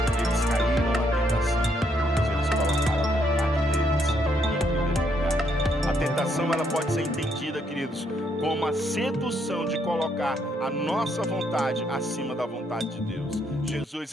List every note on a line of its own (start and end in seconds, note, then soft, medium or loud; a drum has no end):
0.00 1.71 A#1 loud
0.00 1.79 A#3 medium
0.00 4.57 F4 medium
0.00 1.79 A4 medium
0.00 1.78 D5 medium
0.07 0.15 A#3 medium
0.07 0.44 E5 loud
0.07 kick loud
0.07 closed hi-hat medium
0.13 closed hi-hat medium
0.19 closed hi-hat soft
0.25 0.37 F3 loud
0.25 closed hi-hat soft
0.25 claves medium
0.31 closed hi-hat soft
0.36 closed hi-hat soft
0.42 0.54 A#3 medium
0.42 1.14 D5 loud
0.42 closed hi-hat medium
0.47 closed hi-hat medium
0.51 closed hi-hat medium
0.55 closed hi-hat soft
0.60 0.72 F4 medium
0.60 claves soft
0.77 0.94 A#3 loud
0.77 kick loud
0.95 1.11 A#3 medium
0.95 snare loud
0.95 closed hi-hat soft
1.12 1.24 F4 loud
1.12 1.46 C5 loud
1.29 closed hi-hat medium
1.29 mid tom medium
1.47 1.83 F5 loud
1.64 closed hi-hat medium
1.64 mid tom medium
1.64 claves medium
1.82 4.50 D2 loud
1.82 4.58 D3 medium
1.82 7.36 D4 medium
1.82 4.58 E4 medium
1.82 3.23 E5 loud
1.82 kick loud
1.99 2.06 D3 medium
2.17 2.29 A2 loud
2.17 kick loud
2.17 closed hi-hat medium
2.17 mid tom loud
2.34 2.46 D3 medium
2.51 2.64 A3 medium
2.51 snare loud
2.51 closed hi-hat soft
2.56 closed hi-hat soft
2.60 closed hi-hat soft
2.65 closed hi-hat medium
2.69 2.86 D3 loud
2.69 closed hi-hat medium
2.69 claves medium
2.73 closed hi-hat medium
2.73 claves soft
2.78 closed hi-hat medium
2.78 claves soft
2.82 closed hi-hat medium
2.86 3.03 D3 medium
2.86 kick loud
2.86 closed hi-hat medium
2.86 claves soft
2.92 claves soft
2.98 claves soft
3.04 3.16 A3 loud
3.04 claves medium
3.21 3.56 D5 loud
3.39 closed hi-hat medium
3.56 4.27 E5 loud
3.74 closed hi-hat medium
3.91 3.98 D3 medium
4.00 closed hi-hat medium
4.08 4.20 A2 loud
4.08 mid tom loud
4.08 claves medium
4.26 4.38 D3 medium
4.26 4.95 C5 medium
4.43 4.55 A3 medium
4.43 claves medium
4.61 6.00 F1 loud
4.61 7.37 D3 medium
4.61 4.77 F3 loud
4.61 7.37 C4 medium
4.61 7.37 A4 medium
4.61 kick loud
4.61 closed hi-hat medium
4.78 4.95 F3 medium
4.96 5.08 C4 loud
4.96 7.01 D5 medium
4.96 kick loud
4.96 closed hi-hat medium
5.31 closed hi-hat medium
5.39 snare loud
5.48 claves medium
5.60 claves soft
5.66 kick loud
5.71 claves soft
5.83 5.90 F3 medium
5.83 closed hi-hat medium
5.83 claves medium
5.95 closed hi-hat soft
6.00 6.12 C3 loud
6.06 closed hi-hat soft
6.18 6.30 F3 medium
6.18 closed hi-hat medium
6.18 claves soft
6.35 6.72 E3 loud
6.53 snare loud
6.53 closed hi-hat soft
6.59 closed hi-hat medium
6.64 closed hi-hat medium
6.70 6.77 F4 medium
6.70 closed hi-hat medium
6.76 closed hi-hat medium
6.82 closed hi-hat medium
6.88 7.07 F4 medium
6.88 mid tom loud
7.05 7.12 A3 medium
7.05 closed hi-hat medium
7.14 closed hi-hat soft
7.23 closed hi-hat soft
7.23 mid tom medium
7.23 claves soft
7.27 claves soft
7.31 closed hi-hat soft
7.31 claves soft
7.36 claves soft
7.40 10.16 G2 medium
7.40 7.52 G3 medium
7.40 10.16 G3 medium
7.40 10.16 A#3 medium
7.40 12.94 D4 medium
7.40 claves soft
7.44 claves soft
7.49 claves soft
7.53 claves soft
7.57 7.69 D4 medium
7.57 closed hi-hat medium
7.75 7.91 G3 loud
7.92 8.09 G3 medium
7.92 closed hi-hat soft
8.01 closed hi-hat soft
8.10 8.22 D4 loud
8.10 8.81 A4 medium
8.10 closed hi-hat medium
8.18 closed hi-hat medium
8.27 claves soft
8.39 claves soft
8.45 closed hi-hat soft
8.50 claves soft
8.62 claves soft
8.79 9.51 A#4 medium
8.79 closed hi-hat medium
8.97 9.04 G3 medium
9.14 9.26 D3 loud
9.14 closed hi-hat medium
9.32 9.44 G3 medium
9.49 9.61 D4 medium
9.49 10.18 D5 loud
9.67 9.83 G3 loud
9.67 closed hi-hat soft
9.75 claves soft
9.84 10.01 G3 medium
10.01 10.13 D4 medium
10.01 closed hi-hat medium
10.01 claves medium
10.19 12.95 A#2 medium
10.19 12.95 F3 medium
10.19 12.95 A4 medium
10.19 12.59 C5 loud
10.36 closed hi-hat medium
10.89 10.96 A#3 medium
10.89 closed hi-hat soft
11.06 11.18 F3 medium
11.06 claves soft
11.24 11.36 A#3 medium
11.24 closed hi-hat medium
11.41 11.53 F4 medium
11.41 claves soft
11.58 11.75 A#3 medium
11.58 closed hi-hat medium
11.76 11.93 A#3 medium
11.76 claves soft
11.93 12.05 F4 loud
12.11 closed hi-hat medium
12.81 12.88 A#3 medium
12.81 closed hi-hat medium
12.81 claves medium
12.98 13.84 D2 medium
12.98 13.10 A2 loud
12.98 13.84 D3 medium
12.98 13.84 E4 medium
12.98 13.84 F4 medium
13.16 13.28 D3 medium
13.33 13.45 A3 medium
13.33 closed hi-hat soft
13.50 13.67 D3 medium
13.68 13.84 D3 medium
13.68 closed hi-hat medium